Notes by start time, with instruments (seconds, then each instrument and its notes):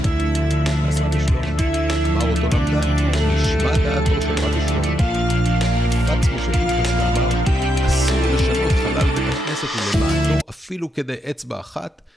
0.04 analog synth bass D2, overdriven electric guitar D3, analog polysynth F3 A3 D4 E4, analog synth pad F3 D4 A4 E5, alto saxophone E4, digital synth lead E5, kick, closed hi-hat, riser
0.20 overdriven electric guitar A3, closed hi-hat
0.35 overdriven electric guitar D3, closed hi-hat
0.51 overdriven electric guitar D3, analog polysynth F3 A3 D4 E4, closed hi-hat
0.66 overdriven electric guitar D4, snare, closed hi-hat
0.81 overdriven electric guitar D3
0.97 overdriven electric guitar D3, analog polysynth F3 A3 D4 E4, closed hi-hat
1.12 overdriven electric guitar A3, closed hi-hat
1.28 overdriven electric guitar D3, analog polysynth F3 A3 D4 E4, kick, closed hi-hat
1.43 overdriven electric guitar A3, snare
1.59 overdriven electric guitar D3, analog polysynth F3 A3 D4 E4, alto saxophone E4, digital synth lead E5, kick, closed hi-hat
1.74 overdriven electric guitar D3, closed hi-hat
1.90 overdriven electric guitar D4, snare, closed hi-hat
2.05 overdriven electric guitar D3, analog polysynth F3 A3 D4 E4, closed hi-hat
2.21 overdriven electric guitar D3, closed hi-hat
2.36 overdriven electric guitar A3, closed hi-hat
2.52 analog synth bass D2, overdriven electric guitar D3, analog polysynth F3 A3 D4 E4, alto saxophone D4, analog synth pad G4, digital synth lead D5, kick, closed hi-hat
2.67 overdriven electric guitar A3, closed hi-hat
2.83 overdriven electric guitar D3, closed hi-hat
2.98 overdriven electric guitar D3, analog polysynth F3 A3 D4 E4, closed hi-hat
3.13 alto saxophone A3, overdriven electric guitar D4, digital synth lead A4, snare, closed hi-hat
3.29 overdriven electric guitar D3
3.44 overdriven electric guitar D3, analog polysynth F3 A3 D4 E4, kick, closed hi-hat
3.60 overdriven electric guitar A3, closed hi-hat
3.75 overdriven electric guitar D3, analog polysynth F3 A3 D4 E4, kick, closed hi-hat
3.91 overdriven electric guitar A3
4.06 overdriven electric guitar D3, analog polysynth F3 A3 D4 E4, kick, closed hi-hat
4.22 overdriven electric guitar D3, closed hi-hat
4.37 overdriven electric guitar D4, snare, closed hi-hat
4.53 overdriven electric guitar D3, analog polysynth F3 A3 D4 E4, closed hi-hat
4.68 overdriven electric guitar D3, closed hi-hat
4.84 overdriven electric guitar A3, closed hi-hat
4.99 analog synth bass A#1, overdriven electric guitar A#2, analog polysynth F3 A#3 D4 F4, alto saxophone F4, analog synth pad A#4 F5, digital synth lead F5, kick, closed hi-hat
5.15 overdriven electric guitar F3, closed hi-hat
5.30 overdriven electric guitar A#2, closed hi-hat
5.46 overdriven electric guitar A#2, analog polysynth F3 A#3 D4 F4, closed hi-hat
5.61 overdriven electric guitar A#3, snare, closed hi-hat
5.76 overdriven electric guitar A#2
5.92 overdriven electric guitar A#2, analog polysynth F3 A#3 D4 F4, closed hi-hat
6.07 overdriven electric guitar F3, closed hi-hat
6.23 overdriven electric guitar A#2, analog polysynth F3 A#3 D4 F4, kick, closed hi-hat
6.38 overdriven electric guitar F3, snare
6.53 overdriven electric guitar A#2, analog polysynth F3 A#3 D4 F4, alto saxophone F4, digital synth lead F5, kick, closed hi-hat
6.69 overdriven electric guitar A#2, closed hi-hat
6.85 overdriven electric guitar A#3, snare, closed hi-hat
7.00 overdriven electric guitar A#2, analog polysynth F3 A#3 D4 F4, closed hi-hat
7.15 overdriven electric guitar A#2, closed hi-hat
7.31 overdriven electric guitar F3, closed hi-hat
7.46 analog synth bass C2, overdriven electric guitar C3, analog polysynth G3 C4 D4 E4, analog synth pad D4 G4 C5 E5, alto saxophone G4, digital synth lead G5, kick, closed hi-hat
7.62 overdriven electric guitar G3, closed hi-hat
7.77 overdriven electric guitar C3, closed hi-hat
7.93 overdriven electric guitar C3, analog polysynth G3 C4 D4 E4, closed hi-hat
8.08 overdriven electric guitar C4, alto saxophone A4, digital synth lead A5, snare, closed hi-hat
8.24 overdriven electric guitar C3, closed hi-hat
8.39 overdriven electric guitar C3, analog polysynth G3 C4 D4 E4, kick, closed hi-hat
8.55 overdriven electric guitar G3, closed hi-hat
8.70 overdriven electric guitar C3, analog polysynth G3 C4 D4 E4, kick, closed hi-hat, reverse cymbal
8.86 overdriven electric guitar G3
9.01 overdriven electric guitar C3, kick, closed hi-hat
9.16 overdriven electric guitar C3, analog polysynth G3 C4 D4 E4, closed hi-hat
9.32 snare
9.47 snare
9.78 snare
9.94 analog synth bass D2, overdriven electric guitar D3, analog synth pad F3 D4 A4 E5, analog polysynth F3 A3 D4 E4, alto saxophone E4, digital synth lead E5, kick, closed hi-hat, crash, tambourine
10.09 overdriven electric guitar F3, closed hi-hat, tambourine
10.25 overdriven electric guitar D3, closed hi-hat